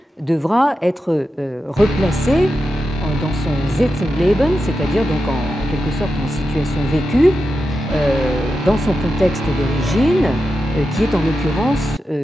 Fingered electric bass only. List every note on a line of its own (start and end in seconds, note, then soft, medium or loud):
1.77 2.40 D1 medium
2.54 3.17 F1 medium
3.30 3.93 A1 medium
4.06 4.69 A1 medium
4.82 5.46 A1 medium
5.59 6.22 F1 medium
6.36 6.99 F1 medium
7.13 7.76 C2 medium
7.90 8.53 D1 medium
8.67 9.29 F1 medium
9.43 10.06 A1 medium
10.20 10.83 A1 medium
10.97 11.60 A1 medium
11.73 11.97 F1 medium